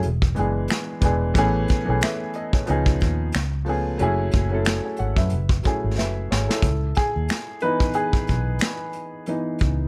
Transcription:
0.03 E1, closed hi-hat
0.22 kick
0.35 F#1 E3 G#3 B3 D4, closed hi-hat
0.39 G#4
0.68 finger snap, snare, closed hi-hat
1.01 E1 E3 G#3 B3 D4, kick, closed hi-hat
1.05 G#4
1.34 A1 E3 A3 B3 C#4, kick, closed hi-hat
1.39 G#4
1.68 kick, closed hi-hat
1.85 B1 E3 A3 B3 C#4
1.90 G#4
2.01 B4 E5, finger snap, snare, closed hi-hat
2.33 A4 D#5, closed hi-hat
2.53 G#4 C#5, kick
2.66 C#2 F3 B3 C#4 D#4, closed hi-hat
2.70 G#4
2.86 kick
3.00 D#2, kick, closed hi-hat
3.32 C#2, finger snap, snare, closed hi-hat
3.65 F3 A3 B3 C#4, open hi-hat
3.69 G#4
3.98 F#1 F#3 A3 C#4 E4, closed hi-hat
4.02 G#4
4.31 F#1, kick, closed hi-hat
4.49 F#3 A3 C#4 E4
4.54 A4
4.65 finger snap, snare, closed hi-hat
4.85 G#4 C#5
4.96 G#1 C#5 F#5, closed hi-hat
5.17 F#2 B4 E5, kick
5.30 F#1, closed hi-hat
5.49 kick
5.63 F#3 A3 C#4 E4, kick, closed hi-hat
5.67 G#4
5.84 G#1
5.98 F#1 B4 E5, snare
6.31 G#1 G#4 C#5, snare
6.49 E4 A4, snare
6.62 C#2, kick, closed hi-hat
6.95 G#4, kick, closed hi-hat
7.16 D#2
7.28 finger snap, snare, closed hi-hat
7.60 E3 B3 D#4 B4, closed hi-hat
7.80 kick
7.93 G#4, closed hi-hat
8.13 kick
8.27 B1, kick, closed hi-hat
8.59 finger snap, snare, closed hi-hat
8.93 closed hi-hat
9.26 E3 B3 D#4, closed hi-hat
9.59 C#2, kick, closed hi-hat

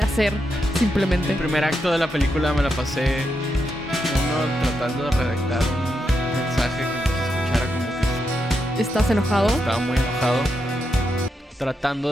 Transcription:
Already playing: C#4
0.01 C#2 C#3 E3 C#4 E4 G#4, kick, closed hi-hat
0.26 C#3, closed hi-hat
0.50 G#3 C#4 E4 G#4, closed hi-hat
0.62 kick, snare, closed hi-hat
0.74 C#2 E3 C#4 E4 G#4, snare, closed hi-hat
0.98 C#3 G#3 C#4 E4 G#4, closed hi-hat
1.11 kick
1.23 C#3 E3 C#4 E4 G#4, closed hi-hat
1.48 G#3, closed hi-hat
1.71 E3 C#4 E4 G#4, snare, closed hi-hat
1.97 E3, closed hi-hat
2.10 closed hi-hat
2.20 C#2 C#3 E3 C#4 E4 G#4, kick, closed hi-hat
2.44 G#3 C#4 E4 G#4, closed hi-hat
2.58 kick
2.68 C#2 E3 C#4 E4 G#4, snare, closed hi-hat
2.93 C#3 G#3, closed hi-hat
3.06 kick, closed hi-hat
3.18 C#3 E3 C#4 E4 G#4, closed hi-hat
3.41 G#3, closed hi-hat
3.55 kick, closed hi-hat
3.66 E3 C#4 E4 G#4, high tom
3.88 E3 E4
3.93 snare
4.04 snare
4.11 B2 E4 F#4 B4
4.15 B2 E3 B3 E4 F#4 B4 F#5 E6, kick, crash
4.37 B2 B3 C#4 E4 F#4, closed hi-hat
4.63 E3 B3 E4 F#4 B4, kick, snare, closed hi-hat
4.85 B3 E4 F#4, closed hi-hat
4.89 B3
5.10 F#2 B2 E3 B3 E4 F#4 C#5, kick, closed hi-hat
5.37 closed hi-hat
5.58 E3 B3 D#4 F#4 B4, kick, snare, closed hi-hat
5.85 closed hi-hat
6.08 B2 E3 B3 E4 F#4 B4, kick, closed hi-hat
6.32 B2 B3 E4 F#4, closed hi-hat
6.47 snare
6.56 E3 B3 E4 F#4 C#5, kick, snare, closed hi-hat
6.82 B3 E4 F#4 E5, closed hi-hat
7.06 F#2 B2 E3 B3 E4 F#4 B4 C#5, kick, closed hi-hat
7.20 B4
7.30 G#4, closed hi-hat
7.54 E3 B3 E4 F#4 B4, kick, snare, closed hi-hat
7.79 B3 E4 F#4, closed hi-hat
8.02 B2 E3 B3 E4 F#4 B4, kick, closed hi-hat
8.15 tambourine
8.27 B2 B3 C#4 E4 F#4, closed hi-hat, tambourine
8.50 E3 B3 E4 F#4 B4, kick, snare, closed hi-hat, tambourine
8.75 closed hi-hat, tambourine
8.89 tambourine
8.98 F#2 B2 E3 B3 E4 F#4 C#5, kick, closed hi-hat
9.24 closed hi-hat, tambourine
9.37 tambourine
9.48 E3 B3 E4 F#4 B4, kick, snare, closed hi-hat, tambourine
9.72 closed hi-hat, tambourine
9.96 B2 E3 B3 E4 F#4 B4, kick, closed hi-hat, tambourine
10.10 tambourine
10.20 B2 B3 E4 F#4, closed hi-hat, tambourine
10.34 snare, tambourine
10.45 E3 E4 F#4 C#5, kick, snare, closed hi-hat, tambourine
10.57 tambourine
10.69 B3 E4 F#4, closed hi-hat, tambourine
10.81 tambourine
10.93 F#2 B2 E3 B3 E4 F#4 B4, kick, closed hi-hat, tambourine
11.07 tambourine
11.18 closed hi-hat, tambourine

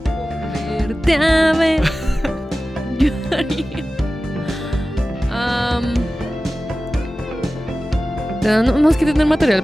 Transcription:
0.05 D2 D3 F3 A3 D4 F4 A4 F5, kick, closed hi-hat
0.30 D2, muted clean electric guitar stroke, closed hi-hat
0.42 G3 D4 F4 A4 F5
0.55 D2, snare, closed hi-hat
0.66 D4 F4 A4 F5
0.79 D2 A3, kick, closed hi-hat
1.04 D2, kick, closed hi-hat
1.17 F3
1.28 D2 A5, muted clean electric guitar stroke, kick, closed hi-hat
1.41 G3
1.53 D2 A3 G5, snare, closed hi-hat
1.66 muted clean electric guitar stroke
1.77 C2 C3 G3 C4 E4 G4 C#5, kick, open hi-hat
1.84 D5
1.90 G3
2.02 C4, closed hi-hat
2.15 muted clean electric guitar stroke
2.26 C2 C4 D4 E4 G4 D5, closed hi-hat
2.51 C2 C5, snare, closed hi-hat, tambourine
2.76 C2 C4 E4 G4 D5, closed hi-hat
3.00 C2 D4 C5, kick, closed hi-hat
3.25 C2, muted clean electric guitar stroke, closed hi-hat
3.38 C4
3.50 C2 C5, snare, closed hi-hat, tambourine
3.74 C2 C4, open hi-hat
3.99 G1 G2 D3 G3 A#3 D4 G4 D5, kick, closed hi-hat
4.23 G1, muted clean electric guitar stroke, closed hi-hat
4.35 F3 A#3 D4 G4 D5
4.48 G1 G4, snare, closed hi-hat, tambourine
4.60 A#3 D4 G4 D5
4.73 G1 G3, kick, closed hi-hat
4.97 C2 C3 C4 E4 G4 D5 E5, kick, closed hi-hat
5.10 E3
5.15 D5
5.22 C2 C5, muted clean electric guitar stroke, kick, closed hi-hat
5.34 G3
5.47 C2 A3, snare
5.59 muted clean electric guitar stroke, high tom
5.71 C2, mid tom
5.83 G3, floor tom
5.95 F1 C3 F3 A3 C4 E4 F4 A4 C5 D5, kick, crash
6.08 muted clean electric guitar stroke
6.20 F1 A3 C4 E4 F4 C5 E5, closed hi-hat
6.45 F1, snare, closed hi-hat, tambourine
6.69 F1 A3 C4 E4 F4 C5, closed hi-hat
6.93 F1 A3 C4 D4 E4 F4 C5, kick, closed hi-hat
7.18 F1 A3 C4 E4 F4 C5, muted clean electric guitar stroke, closed hi-hat
7.31 C4
7.43 F1 D5, snare, closed hi-hat, tambourine
7.55 A3 C4 E4 F4 C5
7.68 F1 C4 E5, open hi-hat
7.92 F1 F3 A3 C4 E4 F4 C5 F5, kick, closed hi-hat
8.17 F1 A3 C4 F4 C5, muted clean electric guitar stroke, closed hi-hat
8.29 G3
8.42 F1, snare, closed hi-hat, tambourine
8.66 F1 A3 C4 E4 F4 C5 E5, kick, closed hi-hat
8.90 F1 A3 C4 E4 F4 C5 A5, kick, closed hi-hat
9.03 F3
9.15 F1 A3 C4 E4 F4 C5 G5, muted clean electric guitar stroke, kick, closed hi-hat
9.28 G3
9.40 F1 A3, snare, closed hi-hat, tambourine
9.52 A3 C4 E4 F4 C5, muted clean electric guitar stroke

